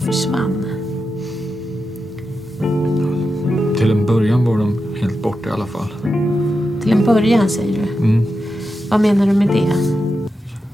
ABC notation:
X:1
M:4/4
L:1/8
Q:"Swing 16ths" 1/4=70
K:E
V:1 name="Tine electric piano"
[C,F,B,EA]6 [=D,=G,=C=FA]2 | [C,F,B,EFG]6 [=D,G,B,CE^E]2 | [C,F,B,EFG]6 [=D,=G,=C=FA]2 |]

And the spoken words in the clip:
försvann? Till en början var de helt borta i alla fall. Till en början säger du. Mm. Vad menar du med det?